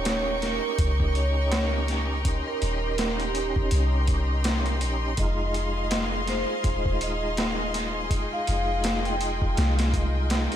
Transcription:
0.00 0.59 D#1 loud
0.00 0.37 C#4 medium
0.00 0.39 D#4 medium
0.00 0.40 G4 loud
0.00 5.15 A#4 medium
0.00 0.38 C#5 medium
0.00 10.55 D#5 medium
0.00 5.14 G5 medium
0.00 2.23 C#6 loud
0.05 snare loud
0.05 closed hi-hat medium
0.05 tabla na medium
0.39 2.20 C#4 medium
0.39 2.21 D#4 medium
0.39 1.09 A#4 medium
0.39 snare medium
0.39 closed hi-hat medium
0.44 2.22 G4 medium
0.79 2.42 C#2 medium
0.79 kick loud
0.79 closed hi-hat medium
1.00 kick medium
1.15 1.82 C#5 medium
1.15 closed hi-hat medium
1.51 snare loud
1.51 closed hi-hat medium
1.51 tabla na medium
1.88 snare soft
1.88 closed hi-hat medium
2.23 3.30 C#4 medium
2.23 3.31 D#4 medium
2.23 10.55 C6 loud
2.23 kick loud
2.23 closed hi-hat medium
2.28 3.33 G4 medium
2.48 3.12 A#4 medium
2.62 3.69 D#1 medium
2.62 closed hi-hat medium
2.98 snare loud
2.98 closed hi-hat medium
2.98 tabla na medium
3.20 3.85 G4 loud
3.20 closed hi-hat soft
3.33 4.77 C#4 medium
3.33 4.79 D#4 medium
3.33 closed hi-hat medium
3.38 4.80 G4 medium
3.56 kick loud
3.71 4.84 C2 medium
3.71 closed hi-hat medium
4.07 kick medium
4.07 closed hi-hat medium
4.44 snare loud
4.44 closed hi-hat medium
4.44 tabla na medium
4.66 closed hi-hat soft
4.81 5.15 A#1 loud
4.81 5.14 C#4 medium
4.81 5.15 D#4 medium
4.81 5.15 G4 medium
4.81 closed hi-hat medium
5.17 6.45 F1 loud
5.17 6.23 G#3 medium
5.17 6.24 D#4 medium
5.17 10.55 G#4 medium
5.17 5.70 D#5 medium
5.17 8.08 F5 medium
5.17 kick loud
5.17 closed hi-hat medium
5.21 6.26 F4 medium
5.54 closed hi-hat medium
5.78 6.24 D#5 medium
5.91 snare loud
5.91 closed hi-hat medium
5.91 tabla na medium
6.26 8.06 G#3 medium
6.26 8.07 D#4 medium
6.26 6.95 C5 loud
6.26 snare soft
6.26 closed hi-hat medium
6.31 8.08 F4 medium
6.64 8.28 D#1 medium
6.64 kick loud
6.64 closed hi-hat loud
6.86 kick medium
7.01 7.69 D#5 medium
7.01 closed hi-hat medium
7.37 snare loud
7.37 closed hi-hat medium
7.37 tabla na medium
7.74 snare soft
7.74 closed hi-hat medium
8.09 9.16 G#3 medium
8.09 9.17 D#4 medium
8.09 10.55 G5 medium
8.09 kick loud
8.09 closed hi-hat medium
8.14 9.18 F4 medium
8.33 8.97 F5 medium
8.47 9.55 F1 medium
8.47 closed hi-hat medium
8.84 snare loud
8.84 closed hi-hat medium
8.84 tabla na medium
9.05 9.70 G5 loud
9.05 closed hi-hat soft
9.18 10.55 G#3 medium
9.18 10.55 D#4 medium
9.18 closed hi-hat medium
9.23 10.55 F4 medium
9.42 kick loud
9.57 10.48 C2 medium
9.57 snare loud
9.57 closed hi-hat medium
9.79 snare loud
9.79 closed hi-hat medium
9.94 kick medium
9.94 closed hi-hat medium
10.30 snare loud
10.30 closed hi-hat medium
10.30 tabla na medium
10.52 closed hi-hat soft

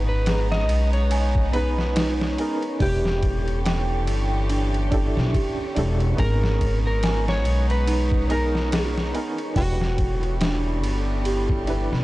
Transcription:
0.00 0.69 G#1 medium
0.00 2.78 G#3 medium
0.00 1.48 B3 medium
0.00 2.78 B3 medium
0.00 12.03 C#4 medium
0.00 0.23 D#4 loud
0.00 1.49 D#4 medium
0.00 2.78 D#4 medium
0.00 1.50 G#4 medium
0.00 1.51 B4 medium
0.00 12.03 C#5 medium
0.00 2.78 A#5 medium
0.09 0.46 B4 medium
0.26 1.08 G#4 medium
0.26 snare loud
0.26 ride medium
0.52 0.89 D#5 medium
0.52 snare medium
0.69 2.35 B1 loud
0.69 ride medium
0.93 1.48 C#5 medium
0.93 ride soft
1.11 1.38 G#5 loud
1.11 ride medium
1.35 kick loud
1.52 2.33 B3 medium
1.52 2.34 D#4 medium
1.52 2.34 G#4 medium
1.52 2.13 B4 medium
1.52 2.35 B4 medium
1.52 ride medium
1.79 snare soft
1.96 2.77 D#4 loud
1.96 snare loud
1.96 ride medium
2.21 snare soft
2.37 2.76 B3 medium
2.37 2.76 D#4 medium
2.37 2.77 G#4 medium
2.37 2.77 A#4 medium
2.37 ride medium
2.63 ride soft
2.79 4.08 E1 loud
2.79 6.16 D3 medium
2.79 6.16 E3 medium
2.79 6.16 B3 medium
2.79 2.95 D4 medium
2.79 2.96 E4 medium
2.79 3.62 G4 medium
2.79 6.15 G4 medium
2.79 2.97 G4 medium
2.79 3.59 G4 medium
2.79 2.97 B4 medium
2.79 kick loud
2.79 open hi-hat medium
3.05 snare soft
3.23 kick loud
3.23 ride medium
3.48 ride soft
3.65 3.92 G5 loud
3.65 snare loud
3.65 ride medium
4.07 5.12 G1 loud
4.07 ride medium
4.49 4.88 D4 medium
4.49 ride medium
4.74 ride soft
4.90 5.71 D4 medium
4.90 5.72 E4 medium
4.90 5.73 G4 medium
4.90 5.73 A4 medium
4.90 kick loud
4.90 ride medium
5.17 5.32 B1 medium
5.17 snare soft
5.34 5.75 G4 medium
5.34 kick medium
5.34 ride medium
5.75 6.15 E1 loud
5.75 6.14 D4 medium
5.75 6.14 E4 medium
5.75 6.15 G4 medium
5.75 6.15 A4 medium
5.75 ride medium
6.00 ride soft
6.15 7.45 G#1 medium
6.15 8.24 B3 medium
6.15 8.25 D#4 medium
6.15 7.00 G#4 medium
6.15 kick loud
6.15 ride medium
6.19 9.54 G#3 medium
6.19 9.54 B3 medium
6.19 9.54 D#4 medium
6.19 8.26 G#4 medium
6.19 6.78 A#4 loud
6.19 9.54 A#5 medium
6.44 snare soft
6.61 kick medium
6.61 ride medium
6.87 7.23 A#4 medium
7.03 7.30 G#5 loud
7.03 snare loud
7.03 ride medium
7.28 7.66 C#5 medium
7.28 snare medium
7.45 9.11 B1 loud
7.45 ride medium
7.70 8.25 B4 medium
7.70 ride soft
7.87 8.68 D#4 medium
7.87 ride medium
8.12 kick loud
8.28 9.09 B3 medium
8.28 9.10 D#4 medium
8.28 9.11 G#4 medium
8.28 8.90 A#4 medium
8.28 9.11 A#4 loud
8.28 ride medium
8.55 snare soft
8.72 9.53 G#4 medium
8.72 snare loud
8.72 ride medium
8.98 snare soft
9.13 9.51 B3 medium
9.13 9.52 D#4 medium
9.13 9.53 G#4 medium
9.13 9.53 A#4 medium
9.13 ride medium
9.38 ride soft
9.54 10.83 E1 loud
9.54 12.03 D3 medium
9.54 12.03 E3 medium
9.54 12.03 G3 medium
9.54 12.03 B3 medium
9.54 9.71 D4 medium
9.54 9.72 E4 medium
9.54 10.35 F#4 loud
9.54 9.72 G4 medium
9.54 9.73 B4 medium
9.54 9.83 G5 loud
9.54 kick loud
9.54 open hi-hat medium
9.81 snare soft
9.98 kick loud
9.98 ride medium
10.23 ride soft
10.41 11.22 D4 loud
10.41 snare loud
10.41 ride medium
10.83 11.87 G1 loud
10.83 ride medium
11.25 12.03 G4 medium
11.25 ride medium
11.49 kick medium
11.66 12.03 D4 medium
11.66 12.03 E4 medium
11.66 12.03 G4 medium
11.66 12.03 B4 medium
11.66 ride medium
11.92 12.03 B1 medium
11.92 snare soft

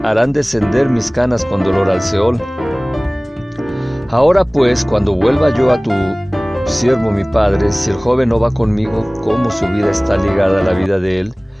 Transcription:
0.00 0.26 D3 loud
0.61 0.73 D3 loud
0.61 1.04 A3 medium
0.61 1.04 D4 medium
0.61 1.04 E4 medium
0.61 1.04 F4 medium
0.75 0.87 A2 medium
1.06 1.38 D2 medium
1.39 1.58 E2 medium
1.39 1.60 C4 medium
1.39 1.59 C5 medium
1.59 2.02 C3 medium
1.59 2.02 F3 medium
1.59 2.03 A#3 medium
1.59 2.03 D4 medium
1.59 1.73 E4 medium
1.59 1.72 E5 medium
1.59 muted upright bass stroke soft
1.72 2.04 G2 medium
1.72 1.93 F4 medium
1.72 1.92 F5 medium
1.94 2.25 E4 medium
1.94 2.24 E5 loud
2.05 2.37 F2 medium
2.38 2.70 E2 medium
2.38 2.56 C4 medium
2.38 2.58 C5 medium
2.58 3.01 D3 medium
2.58 3.01 G3 medium
2.58 2.73 C4 medium
2.58 3.01 E4 medium
2.58 2.71 A#4 medium
2.63 2.72 A#3 medium
2.71 3.03 C2 medium
2.71 2.92 C4 medium
2.71 2.91 C5 medium
2.94 3.57 D4 medium
2.94 3.88 D5 medium
3.04 3.23 D2 medium
3.24 muted upright bass stroke soft
3.36 3.68 A#1 medium
3.58 4.00 C3 medium
3.58 4.01 F3 medium
3.58 4.00 A#3 medium
3.58 4.01 D4 medium
3.69 4.01 C2 medium
4.02 4.34 A1 medium
4.35 4.67 A#1 medium
4.57 4.99 A3 medium
4.57 4.99 D4 medium
4.57 4.99 E4 medium
4.57 5.00 F4 medium
4.68 5.00 C2 medium
5.02 5.33 D2 medium
5.21 5.33 E3 medium
5.21 5.33 A3 medium
5.21 5.33 D4 medium
5.21 5.33 G4 medium
5.34 5.66 F2 medium
5.34 5.55 D4 medium
5.34 5.55 D5 medium
5.54 5.66 D3 medium
5.54 5.66 G3 medium
5.54 5.66 C4 medium
5.54 5.57 F4 medium
5.54 5.68 F4 medium
5.54 5.69 F5 medium
5.68 5.99 A2 medium
5.68 5.75 G4 medium
5.68 5.74 G5 loud
5.90 6.20 F4 medium
5.90 6.20 F5 loud
6.00 6.32 G2 medium
6.32 6.65 F2 medium
6.32 6.52 E3 medium
6.32 6.52 A3 medium
6.32 6.34 D4 medium
6.32 6.54 D4 medium
6.32 6.52 G4 medium
6.32 6.53 D5 medium
6.54 6.65 C4 medium
6.54 6.67 C5 medium
6.66 6.98 E2 medium
6.66 6.85 D3 medium
6.66 6.85 G3 medium
6.66 6.85 C4 medium
6.66 6.74 D4 medium
6.66 6.85 F4 medium
6.66 6.72 D5 medium
6.88 7.52 E4 medium
6.88 7.82 E5 loud
7.00 7.31 D2 medium
7.32 7.64 C2 medium
7.53 7.95 D3 medium
7.53 7.95 G3 medium
7.53 7.96 C4 medium
7.53 7.96 E4 medium
7.65 7.97 E2 medium
7.98 8.30 D2 medium
8.31 8.63 C2 medium
8.63 8.95 G1 medium
8.85 9.27 E3 medium
8.85 9.27 G3 medium
8.85 9.27 A#3 medium
8.85 9.27 C#4 medium
8.96 9.28 A1 medium
9.29 9.61 C#2 medium
9.29 9.50 C#4 medium
9.29 9.49 C#5 medium
9.50 9.63 E4 medium
9.50 9.62 E5 medium
9.62 9.94 E2 medium
9.62 9.83 F4 medium
9.62 9.84 F5 loud
9.82 10.25 E3 medium
9.82 10.25 G3 medium
9.82 10.25 A#3 medium
9.82 10.16 C#4 medium
9.82 10.15 E4 medium
9.82 10.17 E5 loud
9.95 10.27 C#2 medium
10.16 10.25 C#4 medium
10.16 10.27 C#5 medium
10.27 10.38 F2 medium
10.27 10.46 F3 medium
10.27 10.46 A3 medium
10.27 10.46 C#4 medium
10.27 10.46 D4 medium
10.27 10.34 E4 medium
10.27 10.33 E5 loud
10.38 10.48 E2 medium
10.49 10.59 C#2 medium
10.49 10.61 D4 medium
10.49 10.61 D5 medium
10.59 10.86 E2 medium
10.59 10.79 D3 medium
10.59 10.79 F3 medium
10.59 10.79 A3 medium
10.59 10.79 A#3 medium
10.59 10.81 E4 medium
10.59 10.82 E5 medium
10.82 10.86 D5 medium

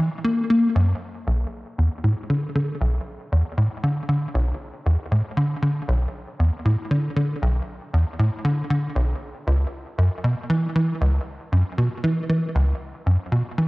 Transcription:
0.24 0.42 A#3 medium
0.50 0.68 A#3 medium
0.75 0.94 F#2 loud
1.27 1.45 B1 medium
1.78 1.89 E2 medium
2.04 2.15 A2 medium
2.30 2.48 D3 medium
2.55 2.73 D3 medium
2.81 2.99 B1 medium
3.32 3.43 E2 medium
3.57 3.68 A2 medium
3.83 4.01 D3 medium
4.09 4.27 D3 medium
4.34 4.53 B1 medium
4.86 4.97 E2 medium
5.12 5.22 A2 medium
5.37 5.55 D3 medium
5.62 5.81 D3 medium
5.88 6.06 B1 loud
6.39 6.50 E2 medium
6.65 6.76 A2 medium
6.91 7.09 D3 medium
7.16 7.34 D3 medium
7.42 7.60 B1 loud
7.93 8.04 E2 medium
8.19 8.30 A2 medium
8.45 8.63 D3 medium
8.70 8.88 D3 medium
8.95 9.14 B1 medium
9.47 9.65 C#2 medium
9.98 10.09 F#2 medium
10.24 10.35 B2 medium
10.50 10.68 E3 medium
10.76 10.94 E3 medium
11.01 11.19 C#2 loud
11.52 11.63 F#2 medium
11.78 11.89 B2 medium
12.04 12.22 E3 medium
12.29 12.47 E3 medium
12.55 12.73 C#2 loud
13.06 13.17 F#2 medium
13.32 13.43 B2 medium
13.58 13.67 E3 medium

